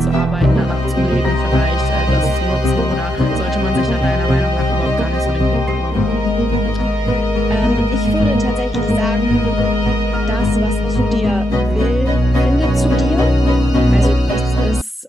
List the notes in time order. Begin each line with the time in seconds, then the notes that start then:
Already playing: E1 E2 E3 B4 E5 G5
0.12 E2 B3 G4 E5
0.41 C2 C3 G3 C4 D#4 G4 C5 D#5 G5 C6 F#6
0.56 C3 A#3
0.69 C4
0.83 C3 G3
0.96 C2 C3 C4
1.11 C3 A#3
1.24 C2 C3 C4 A#5 A#6
1.52 C2 C3 C4
1.80 C3
1.94 C3 G3
2.07 C2 C3 G3 C4 D#4
2.22 C3 A#3
2.36 C4
2.49 C3 G3
2.63 C2 C3 C4
2.77 C3 A#3
2.90 C2 C3 C4
3.18 C2 C3 G3 C4 D#4 G4 C5 D#5 G5
3.31 C3 A#3
3.47 C4
3.60 C3 G3
3.73 C2 C3 C4
3.87 C3 A#3
4.01 C2 C3 C4
4.29 C2 C3 C4
4.58 C3
4.70 C3 G3
4.83 C2 C3 G3 C4 D#4
4.98 C3 A#3
5.13 C4
5.25 C3 G3
5.39 C2 C3 C4
5.53 C3 A#3
5.67 C2 C3 C4 C6 C7
5.94 G#1 G#2 G#3 A#3 B3 A#4 D#5 A#5
6.08 G#2 A#3
6.24 G#3
6.37 G#2 A#3
6.51 G#1 G#2 G#3 B3
6.65 G#2 A#3
6.79 G#1 G#2 B3
7.07 G#1 G#2 B3
7.35 G#2
7.49 G#2 A#3
7.62 G#1 G#2 G#3 A#3 B3
7.76 G#2 A#3
7.91 G#3
8.04 G#2 A#3
8.18 G#1 G#2 B3
8.32 G#2 A#3
8.46 G#1 G#2 B3
8.73 G#1 G#2 G#3 A#3 B3 A#4 D#5 A#5
8.88 G#2 A#3
9.02 G#3
9.16 G#2 A#3
9.29 G#1 G#2 G#3 B3
9.44 G#2 A#3
9.57 G#1 G#2 B3
9.85 G#1 G#2 B3
10.12 G#2 F6
10.28 G#2 A#3
10.40 G#1 G#2 G#3 A#3 B3
10.55 G#2 A#3
10.67 G#3
10.82 G#2 A#3
10.95 G#1 G#2 B3
11.10 G#2 A#3
11.22 G#1 G#2 B3
11.51 B1 B2 D#3 C#4 B4 C#5 D#5 F#5 D#6 F#6
11.79 B3 C#4 B4 D#5
12.07 B1 B2 B3 C#4 B4 D#5 F6
12.34 B2 C#4 B4 D#5
12.61 B1 B2 C#4 B4 C#5 D#5 C#6
12.90 B2 C#4 B4 D#5
13.18 B1 B2 C#4 B4 D#5
13.46 B3 C#4 B4 D#5
13.74 B1 B2 C#4 B4 D#5
14.02 B2 C#4 B4 D#5
14.29 B1 B2 D#3 C#4 B4 C#5 D#5 F#5
14.56 B3 C#4 B4 D#5
14.61 G6